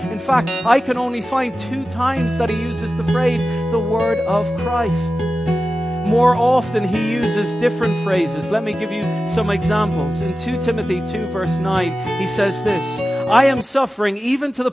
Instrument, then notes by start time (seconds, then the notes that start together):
steel-string acoustic guitar
Already playing: F#2 F#3 E4
0.02 F#3
0.32 E3
0.47 F#3
0.62 F#3
0.94 F#3
1.23 A4
1.53 G#2
1.85 F#2
2.15 E2 E4
2.47 E3 G#4
2.78 E3
3.07 E3 G#4
3.38 B4
4.00 C#5
4.28 E3
4.58 E2 B4
4.88 E3
5.19 G#4
5.46 E3 F#4
6.06 E3
6.34 A2
6.63 B2
6.93 C#3 D#4
7.23 E3 G#4
7.83 E3 G#4
8.13 C#4
8.42 C#4
8.73 E4
9.02 E3 F#4
9.31 E2
9.62 E3
9.91 B3
10.20 E3
10.52 B3
10.83 B3
11.13 F#4
11.45 E3
11.74 B2 F#4
12.05 D#4 A4
12.36 F#4
12.65 D#4 A4
12.98 C#5
13.27 F#4
13.57 B4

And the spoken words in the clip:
In fact, I can only find two times that he uses the phrase, the Word of Christ. More often he uses different phrases. Let me give you some examples. In 2 Timothy 2 verse 9, he says this, I am suffering even to the